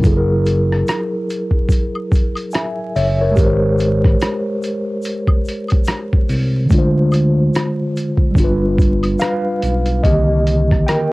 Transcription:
0.00 3.30 F#3 medium
0.00 3.32 E4 medium
0.00 kick loud
0.00 shaker medium
0.04 0.83 F#1 loud
0.04 3.34 G#4 medium
0.04 closed hi-hat medium
0.11 0.15 A4 medium
0.17 2.56 A#4 medium
0.46 closed hi-hat medium
0.46 shaker soft
0.73 cross-stick soft
0.88 cross-stick loud
0.88 closed hi-hat medium
0.88 shaker medium
1.30 closed hi-hat medium
1.30 shaker medium
1.51 kick medium
1.69 kick medium
1.69 closed hi-hat medium
1.69 shaker medium
1.95 high woodblock medium
2.12 kick loud
2.12 closed hi-hat medium
2.12 shaker soft
2.36 closed hi-hat soft
2.36 high woodblock medium
2.51 2.93 E5 medium
2.51 2.93 G#5 medium
2.51 cross-stick loud
2.51 closed hi-hat medium
2.51 shaker medium
2.96 3.34 F#1 loud
2.96 3.19 C#5 medium
2.96 3.19 E5 medium
2.96 open hi-hat soft
2.96 shaker soft
3.21 3.39 A#4 medium
3.21 3.60 C#5 medium
3.32 6.64 G#3 medium
3.36 4.17 G#1 medium
3.36 6.66 G4 medium
3.36 kick loud
3.36 closed hi-hat medium
3.36 shaker medium
3.40 6.68 A#4 medium
3.44 6.70 C5 medium
3.78 closed hi-hat medium
3.78 shaker soft
4.05 kick loud
4.05 cross-stick soft
4.20 cross-stick loud
4.20 closed hi-hat loud
4.20 shaker medium
4.63 closed hi-hat medium
4.63 shaker medium
5.02 closed hi-hat medium
5.02 shaker medium
5.27 kick medium
5.27 high woodblock medium
5.45 closed hi-hat medium
5.45 shaker medium
5.68 kick medium
5.68 closed hi-hat soft
5.68 high woodblock medium
5.84 cross-stick loud
5.84 closed hi-hat medium
5.84 shaker medium
6.13 kick medium
6.29 6.67 C2 medium
6.29 open hi-hat soft
6.29 shaker soft
6.65 8.31 D3 medium
6.69 7.50 D2 loud
6.69 8.33 G#3 medium
6.69 kick loud
6.69 closed hi-hat medium
6.69 shaker medium
6.74 8.35 F4 medium
6.78 8.38 C5 medium
7.12 closed hi-hat medium
7.12 high woodblock medium
7.12 shaker soft
7.54 cross-stick loud
7.54 closed hi-hat loud
7.54 shaker medium
7.97 closed hi-hat medium
7.97 shaker medium
8.17 kick medium
8.31 9.97 G3 medium
8.35 9.16 G1 loud
8.35 9.99 D4 medium
8.35 kick medium
8.35 closed hi-hat medium
8.35 shaker medium
8.40 10.02 F4 medium
8.44 9.20 B4 medium
8.78 kick loud
8.78 closed hi-hat medium
8.78 shaker soft
9.03 closed hi-hat soft
9.03 high woodblock medium
9.19 10.00 B4 medium
9.19 10.06 F5 loud
9.19 cross-stick loud
9.19 closed hi-hat medium
9.19 shaker medium
9.62 10.01 B1 medium
9.62 closed hi-hat medium
9.62 shaker soft
9.86 closed hi-hat medium
10.03 10.83 C2 medium
10.03 10.63 D3 medium
10.03 10.62 D#3 medium
10.03 10.63 A#3 soft
10.03 10.84 G4 medium
10.03 10.89 D#5 medium
10.03 kick medium
10.03 closed hi-hat medium
10.47 closed hi-hat medium
10.71 kick medium
10.71 cross-stick soft
10.86 11.12 A#4 medium
10.86 11.12 G5 loud
10.86 cross-stick loud
10.86 closed hi-hat loud

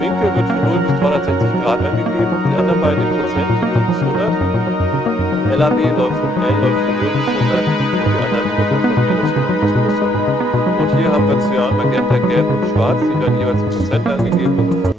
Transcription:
0.00 5.41 F#3 medium
0.00 1.24 C#4 medium
0.00 5.41 A#4 medium
0.11 0.14 F#3 medium
0.24 0.27 F#2 medium
0.37 0.43 A#2 medium
0.50 0.56 A#3 loud
0.63 0.69 A#2 medium
0.76 0.82 F3 medium
0.89 0.95 C#3 medium
1.02 1.11 F#3 medium
1.15 1.21 F3 medium
1.28 1.37 F#2 loud
1.28 13.76 D#4 medium
1.41 1.50 A#2 medium
1.54 1.60 F#3 medium
1.67 1.71 F#3 medium
1.80 1.84 F#2 medium
1.93 1.99 A#2 medium
2.06 2.12 A#3 loud
2.19 2.25 A#2 loud
2.32 2.38 F3 medium
2.45 2.51 C#3 medium
2.58 2.67 F#3 loud
2.71 2.77 F3 medium
2.84 2.93 F#2 loud
2.97 3.06 A#2 medium
3.11 3.17 F#3 medium
3.24 3.27 F#3 medium
3.37 3.40 F#2 medium
3.50 3.56 A#2 medium
3.63 3.69 A#3 medium
3.75 3.82 A#2 medium
3.88 3.95 F3 medium
4.01 4.08 C#3 medium
4.15 4.24 F#3 medium
4.28 4.34 F3 medium
4.41 4.50 F#2 medium
4.54 4.63 A#2 medium
4.67 4.71 F#3 medium
4.80 4.86 F#2 medium
4.93 4.99 C#3 medium
5.06 5.12 A#3 loud
5.19 5.28 F#2 medium
5.32 5.36 F#3 medium
5.45 5.49 G#2 medium
5.45 13.76 G#3 medium
5.45 13.76 B4 medium
5.58 5.64 C#3 medium
5.71 5.77 B3 medium
5.84 5.90 B2 loud
5.97 6.03 F#3 medium
6.10 6.16 D#3 medium
6.23 6.29 C#3 medium
6.36 6.42 F#3 medium
6.49 6.59 G#2 loud
6.63 6.72 B2 medium
6.76 6.82 G#3 medium
6.89 6.92 G#3 medium
7.02 7.05 G#2 medium
7.15 7.21 C#3 medium
7.28 7.34 B3 loud
7.41 7.47 B2 loud
7.54 7.60 F#3 medium
7.67 7.73 D#3 medium
7.80 7.86 C#3 medium
7.93 7.99 F#3 medium
8.06 8.15 G#2 medium
8.19 8.28 B2 medium
8.32 8.38 G#3 medium
8.45 8.49 G#3 medium
8.58 8.62 G#2 medium
8.71 8.77 C#3 medium
8.84 8.90 B3 loud
8.97 9.03 B2 loud
9.10 9.16 F#3 medium
9.23 9.29 D#3 medium
9.36 9.42 C#3 medium
9.49 9.55 F#3 medium
9.62 9.71 G#2 loud
9.75 9.85 B2 medium
9.89 9.95 G#3 medium
10.02 10.05 G#3 medium
10.15 10.18 G#2 medium
10.28 10.34 C#3 medium
10.40 10.47 B3 medium
10.54 10.60 B2 loud
10.66 10.73 F#3 medium
10.80 10.86 D#3 medium
10.93 10.99 C#3 medium
11.06 11.12 F#3 medium
11.19 11.28 G#2 loud
11.32 11.41 B2 medium
11.45 11.51 G#3 medium
11.58 11.62 G#3 medium
11.71 11.75 G#2 medium
11.84 11.90 C#3 medium
11.97 12.03 B3 loud
12.10 12.16 B2 loud
12.23 12.29 F#3 medium
12.36 12.42 D#3 medium
12.49 12.55 C#3 medium
12.62 12.69 F#3 medium
12.76 12.85 G#2 loud
12.88 12.98 B2 medium
13.02 13.11 D#4 medium
13.14 13.21 D#3 medium
13.27 13.37 B2 loud
13.40 13.47 G#2 medium
13.54 13.63 G#2 medium
13.67 13.76 G#2 medium
13.80 13.83 F#2 medium
13.80 14.92 F#3 medium
13.80 14.92 C#4 medium
13.80 14.92 A#4 medium
13.80 shaker medium
13.93 13.99 A#2 medium
13.93 percussion blips soft
14.06 14.12 A#3 loud
14.19 14.25 A#2 loud
14.19 shaker soft
14.32 14.38 F3 medium
14.32 percussion blips soft
14.32 shaker medium
14.45 14.51 C#3 medium
14.45 shaker soft
14.58 14.64 A#2 medium
14.71 14.77 F3 medium
14.71 percussion blips soft
14.71 shaker soft
14.84 14.92 F#2 loud
14.84 shaker medium

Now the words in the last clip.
Winkel wird von 0 bis 360 Grad angegeben, die anderen beiden in Prozent von 0 bis 100. Und LAB läuft von L läuft von 0 bis 100 und die anderen ungefähr von minus 100 bis plus 100. Und hier haben wir Cyan, Magenta, Gelb und Schwarz, die werden jeweils in Prozent angegeben, also von